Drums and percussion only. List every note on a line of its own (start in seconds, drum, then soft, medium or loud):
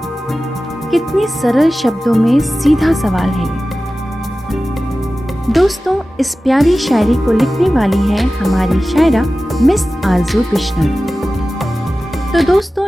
0.03 high conga medium
0.03 shaker medium
0.17 shaker soft
0.29 low conga medium
0.29 shaker medium
0.44 shaker medium
0.55 high conga medium
0.55 shaker medium
0.70 high conga medium
0.70 shaker medium
0.82 low conga medium
0.82 shaker medium
0.96 shaker medium
1.08 high conga medium
1.08 low conga medium
1.08 shaker medium
1.22 shaker medium
1.34 low conga medium
1.34 shaker medium
1.49 shaker soft
1.61 high conga medium
1.61 shaker medium
1.75 shaker soft
1.87 shaker medium
2.01 shaker medium
2.13 high conga medium
2.13 shaker medium
2.28 shaker soft
2.39 low conga medium
2.39 shaker medium
2.54 shaker medium
2.66 cross-stick loud
2.66 high conga medium
2.66 shaker medium
2.80 high conga medium
2.80 shaker medium
2.92 low conga medium
2.92 shaker medium
3.07 shaker medium
3.18 cross-stick medium
3.18 high conga medium
3.18 low conga medium
3.18 shaker medium
3.33 shaker medium
3.45 low conga medium
3.45 shaker medium
3.59 shaker soft
3.71 cross-stick medium
3.71 high conga medium
3.71 shaker medium
3.86 shaker soft
3.98 shaker medium
4.12 shaker medium
4.24 high conga medium
4.24 shaker medium
4.38 shaker soft
4.50 low conga medium
4.50 shaker medium
4.65 shaker medium
4.76 cross-stick medium
4.76 high conga medium
4.76 shaker medium
4.91 high conga medium
4.91 shaker medium
5.03 low conga medium
5.03 shaker medium
5.17 shaker medium
5.29 cross-stick medium
5.29 high conga medium
5.29 low conga medium
5.29 shaker medium
5.43 shaker medium
5.55 kick loud
5.55 snare medium
6.61 kick loud
6.61 crash loud
6.61 low conga medium
6.61 shaker medium
6.75 shaker medium
6.87 cross-stick loud
6.87 open hi-hat medium
6.87 high conga medium
6.87 shaker medium
7.02 high conga medium
7.02 shaker medium
7.13 kick medium
7.13 low conga medium
7.13 shaker medium
7.28 shaker medium
7.40 cross-stick loud
7.40 open hi-hat medium
7.40 low conga medium
7.40 shaker medium
7.54 shaker medium
7.66 kick loud
7.66 low conga medium
7.66 shaker medium
7.80 shaker medium
7.92 cross-stick loud
7.92 open hi-hat medium
7.92 high conga medium
7.92 shaker medium
8.07 shaker medium
8.19 kick medium
8.19 clap loud
8.19 shaker medium
8.33 shaker medium
8.45 open hi-hat medium
8.45 high conga medium
8.45 shaker medium
8.59 shaker medium
8.71 kick loud
8.71 low conga medium
8.71 shaker medium
8.86 shaker medium
8.97 cross-stick loud
8.97 open hi-hat medium
8.97 high conga medium
8.97 shaker medium
9.12 high conga medium
9.12 shaker medium
9.24 kick medium
9.24 low conga medium
9.24 shaker medium
9.38 shaker medium
9.50 open hi-hat medium
9.50 low conga medium
9.50 shaker medium
9.65 shaker medium
9.77 kick loud
9.77 low conga medium
9.77 shaker medium
9.91 shaker medium
10.03 cross-stick loud
10.03 open hi-hat medium
10.03 high conga medium
10.03 shaker medium
10.17 shaker medium
10.29 kick medium
10.29 clap loud
10.29 shaker medium
10.44 shaker medium
10.55 open hi-hat medium
10.55 high conga medium
10.55 shaker loud
10.70 shaker medium
10.82 kick loud
10.82 low conga medium
10.82 shaker medium
10.96 shaker medium
11.08 cross-stick loud
11.08 open hi-hat soft
11.08 high conga medium
11.08 shaker medium
11.23 high conga medium
11.23 shaker medium
11.34 kick medium
11.34 low conga medium
11.34 shaker medium
11.49 shaker medium
11.61 cross-stick loud
11.61 open hi-hat medium
11.61 low conga medium
11.61 shaker medium
11.75 shaker medium
11.87 kick loud
11.87 low conga medium
11.87 shaker medium
12.01 shaker medium
12.13 cross-stick loud
12.13 open hi-hat medium
12.13 high conga medium
12.13 shaker medium
12.28 shaker medium
12.40 kick medium
12.40 clap loud
12.40 shaker medium
12.54 shaker medium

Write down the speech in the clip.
कितने सरल शब्दों में सीधा सवाल है ये। दोस्तों, इस प्यारी शायरी को लिखने वाली है हमारी शायरा मिस आरज़ू बिश्नोई। तो दोस्तों,